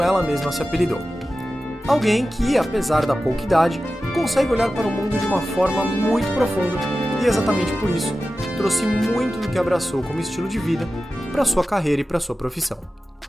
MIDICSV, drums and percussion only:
0, 0, Header, 1, 2, 480
1, 0, Start_track
1, 0, Key_signature, -2, "major"
1, 0, Tempo, 363416
1, 996, Time_signature, 6, 3, 24, 8
1, 15365, End_track
2, 0, Start_track
2, 0, Title_t, "Drums"
2, 35, Note_on_c, 9, 38, 60
2, 167, Note_off_c, 9, 38, 0
2, 276, Note_on_c, 9, 35, 81
2, 276, Note_on_c, 9, 38, 77
2, 408, Note_off_c, 9, 35, 0
2, 408, Note_off_c, 9, 38, 0
2, 754, Note_on_c, 9, 38, 57
2, 886, Note_off_c, 9, 38, 0
2, 998, Note_on_c, 9, 35, 97
2, 998, Note_on_c, 9, 38, 72
2, 1130, Note_off_c, 9, 35, 0
2, 1130, Note_off_c, 9, 38, 0
2, 1715, Note_on_c, 9, 35, 79
2, 1715, Note_on_c, 9, 38, 70
2, 1847, Note_off_c, 9, 35, 0
2, 1847, Note_off_c, 9, 38, 0
2, 2436, Note_on_c, 9, 35, 87
2, 2436, Note_on_c, 9, 38, 78
2, 2436, Note_on_c, 9, 49, 65
2, 2568, Note_off_c, 9, 35, 0
2, 2568, Note_off_c, 9, 38, 0
2, 2568, Note_off_c, 9, 49, 0
2, 2677, Note_on_c, 9, 38, 63
2, 2809, Note_off_c, 9, 38, 0
2, 2915, Note_on_c, 9, 38, 62
2, 3047, Note_off_c, 9, 38, 0
2, 3156, Note_on_c, 9, 35, 71
2, 3156, Note_on_c, 9, 38, 63
2, 3288, Note_off_c, 9, 35, 0
2, 3288, Note_off_c, 9, 38, 0
2, 3877, Note_on_c, 9, 35, 95
2, 3877, Note_on_c, 9, 38, 83
2, 4010, Note_off_c, 9, 35, 0
2, 4010, Note_off_c, 9, 38, 0
2, 4358, Note_on_c, 9, 38, 63
2, 4490, Note_off_c, 9, 38, 0
2, 4597, Note_on_c, 9, 35, 85
2, 4597, Note_on_c, 9, 38, 66
2, 4729, Note_off_c, 9, 35, 0
2, 4729, Note_off_c, 9, 38, 0
2, 5316, Note_on_c, 9, 35, 103
2, 5316, Note_on_c, 9, 38, 79
2, 5316, Note_on_c, 9, 49, 38
2, 5448, Note_off_c, 9, 35, 0
2, 5448, Note_off_c, 9, 38, 0
2, 5448, Note_off_c, 9, 49, 0
2, 5557, Note_on_c, 9, 38, 62
2, 5689, Note_off_c, 9, 38, 0
2, 5795, Note_on_c, 9, 38, 68
2, 5927, Note_off_c, 9, 38, 0
2, 6032, Note_on_c, 9, 35, 87
2, 6032, Note_on_c, 9, 38, 72
2, 6164, Note_off_c, 9, 35, 0
2, 6164, Note_off_c, 9, 38, 0
2, 6751, Note_on_c, 9, 35, 93
2, 6751, Note_on_c, 9, 38, 90
2, 6883, Note_off_c, 9, 35, 0
2, 6883, Note_off_c, 9, 38, 0
2, 7235, Note_on_c, 9, 38, 62
2, 7367, Note_off_c, 9, 38, 0
2, 7477, Note_on_c, 9, 35, 86
2, 7477, Note_on_c, 9, 38, 69
2, 7609, Note_off_c, 9, 35, 0
2, 7609, Note_off_c, 9, 38, 0
2, 8196, Note_on_c, 9, 35, 95
2, 8196, Note_on_c, 9, 38, 93
2, 8196, Note_on_c, 9, 49, 37
2, 8328, Note_off_c, 9, 35, 0
2, 8328, Note_off_c, 9, 38, 0
2, 8328, Note_off_c, 9, 49, 0
2, 8437, Note_on_c, 9, 38, 59
2, 8569, Note_off_c, 9, 38, 0
2, 8675, Note_on_c, 9, 38, 65
2, 8807, Note_off_c, 9, 38, 0
2, 8913, Note_on_c, 9, 35, 85
2, 8913, Note_on_c, 9, 38, 73
2, 9045, Note_off_c, 9, 35, 0
2, 9045, Note_off_c, 9, 38, 0
2, 9630, Note_on_c, 9, 35, 104
2, 9630, Note_on_c, 9, 38, 91
2, 9763, Note_off_c, 9, 35, 0
2, 9763, Note_off_c, 9, 38, 0
2, 10113, Note_on_c, 9, 38, 65
2, 10245, Note_off_c, 9, 38, 0
2, 10356, Note_on_c, 9, 35, 81
2, 10356, Note_on_c, 9, 38, 70
2, 10488, Note_off_c, 9, 35, 0
2, 10488, Note_off_c, 9, 38, 0
2, 11075, Note_on_c, 9, 35, 87
2, 11075, Note_on_c, 9, 38, 80
2, 11075, Note_on_c, 9, 49, 38
2, 11207, Note_off_c, 9, 35, 0
2, 11207, Note_off_c, 9, 38, 0
2, 11207, Note_off_c, 9, 49, 0
2, 11319, Note_on_c, 9, 38, 62
2, 11451, Note_off_c, 9, 38, 0
2, 11560, Note_on_c, 9, 38, 62
2, 11692, Note_off_c, 9, 38, 0
2, 11794, Note_on_c, 9, 35, 82
2, 11794, Note_on_c, 9, 38, 59
2, 11926, Note_off_c, 9, 35, 0
2, 11926, Note_off_c, 9, 38, 0
2, 12516, Note_on_c, 9, 35, 102
2, 12516, Note_on_c, 9, 38, 71
2, 12648, Note_off_c, 9, 35, 0
2, 12648, Note_off_c, 9, 38, 0
2, 13235, Note_on_c, 9, 35, 80
2, 13235, Note_on_c, 9, 38, 76
2, 13367, Note_off_c, 9, 35, 0
2, 13367, Note_off_c, 9, 38, 0
2, 13954, Note_on_c, 9, 35, 87
2, 13954, Note_on_c, 9, 38, 85
2, 13954, Note_on_c, 9, 49, 67
2, 14086, Note_off_c, 9, 35, 0
2, 14086, Note_off_c, 9, 38, 0
2, 14086, Note_off_c, 9, 49, 0
2, 14192, Note_on_c, 9, 38, 60
2, 14324, Note_off_c, 9, 38, 0
2, 14432, Note_on_c, 9, 38, 58
2, 14564, Note_off_c, 9, 38, 0
2, 14670, Note_on_c, 9, 35, 80
2, 14670, Note_on_c, 9, 38, 64
2, 14802, Note_off_c, 9, 35, 0
2, 14802, Note_off_c, 9, 38, 0
2, 15365, End_track
0, 0, End_of_file